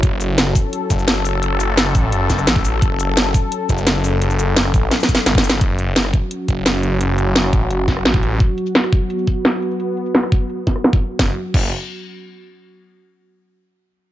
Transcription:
0.00 0.54 F#1 loud
0.00 5.57 F#3 medium
0.00 5.57 C#4 medium
0.00 5.59 A4 medium
0.00 kick loud
0.00 closed hi-hat medium
0.21 closed hi-hat medium
0.21 shaker medium
0.38 snare loud
0.38 closed hi-hat medium
0.47 cross-stick soft
0.55 kick loud
0.55 open hi-hat medium
0.55 shaker medium
0.73 closed hi-hat medium
0.90 1.06 F#1 loud
0.90 kick medium
0.90 closed hi-hat medium
0.90 shaker medium
0.99 shaker soft
1.08 1.41 F#1 loud
1.08 snare loud
1.08 closed hi-hat medium
1.25 open hi-hat medium
1.25 shaker medium
1.43 1.94 F#1 loud
1.43 closed hi-hat medium
1.60 closed hi-hat medium
1.60 shaker medium
1.77 snare loud
1.77 closed hi-hat medium
1.86 cross-stick soft
1.95 2.11 A1 loud
1.95 kick loud
1.95 open hi-hat medium
1.95 shaker medium
2.12 2.46 F#1 loud
2.12 closed hi-hat medium
2.30 kick medium
2.30 snare soft
2.30 closed hi-hat medium
2.30 shaker medium
2.39 cross-stick soft
2.39 shaker soft
2.47 2.81 A1 loud
2.47 snare loud
2.47 closed hi-hat medium
2.56 kick loud
2.65 open hi-hat medium
2.65 shaker medium
2.82 3.33 F#1 loud
2.82 kick loud
2.82 closed hi-hat loud
3.00 closed hi-hat medium
3.00 shaker medium
3.17 snare loud
3.17 closed hi-hat loud
3.26 cross-stick soft
3.34 kick loud
3.34 open hi-hat medium
3.34 shaker medium
3.52 closed hi-hat loud
3.69 3.85 F#1 medium
3.69 kick medium
3.69 closed hi-hat medium
3.69 shaker medium
3.78 shaker soft
3.87 4.20 F#1 loud
3.87 snare loud
3.87 closed hi-hat loud
4.04 open hi-hat medium
4.04 shaker medium
4.22 4.73 F#1 loud
4.22 closed hi-hat loud
4.30 shaker soft
4.39 closed hi-hat medium
4.39 shaker medium
4.57 snare loud
4.57 closed hi-hat loud
4.65 cross-stick soft
4.74 4.90 A1 loud
4.74 kick loud
4.74 open hi-hat medium
4.74 shaker medium
4.91 snare medium
4.91 closed hi-hat loud
5.00 snare medium
5.00 shaker soft
5.09 kick medium
5.09 closed hi-hat medium
5.09 shaker medium
5.15 snare medium
5.15 shaker soft
5.26 5.60 G1 loud
5.26 snare medium
5.26 closed hi-hat loud
5.35 kick loud
5.35 snare medium
5.44 open hi-hat medium
5.44 shaker medium
5.50 snare loud
5.61 6.12 F#1 loud
5.61 11.15 F#3 medium
5.61 8.37 C#4 medium
5.61 11.15 F#4 medium
5.61 kick loud
5.61 closed hi-hat loud
5.79 closed hi-hat medium
5.96 snare loud
5.96 closed hi-hat medium
6.05 cross-stick soft
6.14 kick loud
6.14 closed hi-hat medium
6.31 closed hi-hat loud
6.48 6.64 F#1 loud
6.48 kick medium
6.48 closed hi-hat medium
6.66 6.99 F#1 loud
6.66 snare loud
6.66 closed hi-hat loud
6.83 closed hi-hat medium
7.01 7.52 F#1 loud
7.01 closed hi-hat medium
7.18 closed hi-hat medium
7.36 snare loud
7.36 closed hi-hat loud
7.44 cross-stick soft
7.53 7.69 A1 loud
7.53 kick loud
7.53 closed hi-hat medium
7.70 8.04 F#1 loud
7.70 closed hi-hat loud
7.88 kick medium
7.88 snare soft
7.88 closed hi-hat medium
7.97 cross-stick soft
8.05 8.39 A1 loud
8.05 snare loud
8.05 closed hi-hat loud
8.14 kick loud
8.23 closed hi-hat medium
8.40 11.17 B3 medium
8.40 kick loud
8.40 closed hi-hat medium
8.40 shaker soft
8.58 closed hi-hat medium
8.66 shaker medium
8.75 snare loud
8.75 closed hi-hat medium
8.75 shaker soft
8.84 cross-stick soft
8.84 shaker soft
8.93 kick loud
8.93 closed hi-hat medium
9.10 closed hi-hat medium
9.10 shaker soft
9.19 shaker soft
9.27 kick medium
9.27 closed hi-hat medium
9.45 snare loud
9.45 closed hi-hat medium
9.45 shaker soft
9.62 closed hi-hat medium
9.62 shaker soft
9.71 shaker medium
9.80 closed hi-hat medium
9.80 shaker soft
9.97 closed hi-hat medium
10.06 shaker medium
10.15 snare loud
10.15 closed hi-hat medium
10.15 shaker soft
10.23 cross-stick soft
10.23 shaker soft
10.32 kick loud
10.50 closed hi-hat medium
10.50 shaker soft
10.58 shaker soft
10.67 kick medium
10.67 snare soft
10.76 cross-stick soft
10.84 snare loud
10.84 closed hi-hat medium
10.93 kick loud
11.11 shaker medium
11.19 11.29 F#1 loud
11.19 11.36 F#3 medium
11.19 11.36 C#4 medium
11.19 11.36 F#4 medium
11.19 kick loud
11.19 snare medium
11.54 11.70 F#1 loud
11.54 kick loud
11.54 crash medium

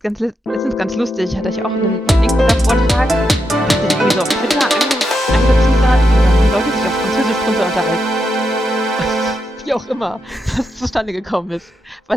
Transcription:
0.46 2.04 A3 medium
0.46 2.04 E4 medium
0.46 2.05 G4 medium
0.46 2.05 B4 medium
0.50 2.06 C5 medium
1.28 swell medium
2.07 2.67 A1 medium
2.07 3.65 A3 medium
2.07 2.67 A3 medium
2.07 3.66 E4 medium
2.07 2.25 E4 medium
2.07 3.66 G4 medium
2.07 2.67 A4 medium
2.07 2.67 B4 medium
2.07 2.67 C5 medium
2.07 2.25 E5 medium
2.07 2.67 G5 medium
2.07 3.67 B5 medium
2.07 kick medium
2.07 snare soft
2.07 closed hi-hat medium
2.07 riser medium
2.11 3.67 C4 medium
2.29 closed hi-hat medium
2.39 2.55 C4 medium
2.39 2.55 C5 medium
2.49 kick loud
2.49 snare medium
2.49 closed hi-hat medium
2.59 closed hi-hat soft
2.64 closed hi-hat medium
2.69 2.88 A1 medium
2.69 2.87 A3 medium
2.69 2.80 B3 medium
2.69 2.87 A4 medium
2.69 2.80 B4 medium
2.69 2.87 B4 medium
2.69 2.87 C5 medium
2.69 2.87 B5 loud
2.69 closed hi-hat medium
2.89 3.08 A1 medium
2.89 3.07 A3 medium
2.89 3.00 D4 medium
2.89 3.07 A4 medium
2.89 3.07 B4 medium
2.89 3.07 C5 medium
2.89 3.00 D5 medium
2.89 3.07 G5 loud
2.89 kick medium
2.89 snare medium
2.89 closed hi-hat medium
3.10 3.27 A1 loud
3.10 3.29 A3 loud
3.10 3.20 E4 medium
3.10 3.29 A4 medium
3.10 3.29 B4 medium
3.10 3.29 C5 medium
3.10 3.20 E5 medium
3.10 3.29 A5 loud
3.10 closed hi-hat medium
3.30 kick loud
3.30 snare medium
3.30 closed hi-hat medium
3.50 4.28 D1 loud
3.50 3.60 D4 medium
3.50 4.28 D4 medium
3.50 4.28 A4 medium
3.50 4.28 C5 medium
3.50 3.60 D5 medium
3.50 4.28 E5 medium
3.50 4.28 F#5 loud
3.50 closed hi-hat medium
3.68 4.46 D3 medium
3.68 4.46 D4 medium
3.68 3.86 D4 medium
3.68 4.47 E4 medium
3.68 4.47 F#4 medium
3.68 4.48 C5 medium
3.68 3.86 D5 loud
3.68 kick loud
3.68 snare medium
3.68 closed hi-hat medium
3.90 snare medium
3.90 closed hi-hat medium
4.00 4.16 B3 medium
4.00 4.16 B4 loud
4.10 kick loud
4.10 snare medium
4.10 closed hi-hat medium
4.20 closed hi-hat medium
4.25 closed hi-hat medium
4.30 4.99 G1 loud
4.30 4.99 G3 medium
4.30 4.41 A3 medium
4.30 4.99 G4 medium
4.30 4.41 A4 medium
4.30 4.99 B4 medium
4.30 4.99 F5 medium
4.30 4.99 A5 medium
4.30 snare medium
4.30 closed hi-hat medium
4.49 5.10 G3 medium
4.49 4.61 C4 medium
4.49 5.10 D4 medium
4.49 5.11 F4 medium
4.49 5.12 A4 medium
4.49 5.12 B4 medium
4.49 4.61 C5 medium
4.49 kick loud
4.49 snare loud
4.49 closed hi-hat medium
4.61 snare medium
4.71 4.81 D4 medium
4.71 4.81 D5 medium
4.71 snare loud
4.71 closed hi-hat medium
4.81 snare medium
4.91 kick loud
4.91 snare loud
4.91 closed hi-hat medium
5.01 5.10 G2 loud
5.01 5.11 G3 loud
5.01 5.11 G4 medium
5.01 5.10 B4 medium
5.01 5.11 F5 loud
5.01 5.11 A5 loud
5.01 snare medium
5.08 6.48 A1 loud
5.08 9.94 A3 medium
5.08 9.29 A3 medium
5.08 9.95 E4 medium
5.08 9.97 G4 medium
5.08 9.29 A4 medium
5.08 9.29 B4 medium
5.08 9.97 C5 medium
5.08 9.29 C5 medium
5.08 9.29 G5 loud
5.08 kick loud
5.08 crash medium
5.08 impact medium
5.12 10.00 C4 loud
5.12 9.98 B5 medium

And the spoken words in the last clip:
ganz, letztens ganz lustig. Hatte ich auch einen Angular-Vortrag und habe den irgendwie so auf Twitter ange, angeteasert und dann haben Leute sich auf Französisch drunter unterhalten. Wie auch immer das zustande gekommen ist. Weil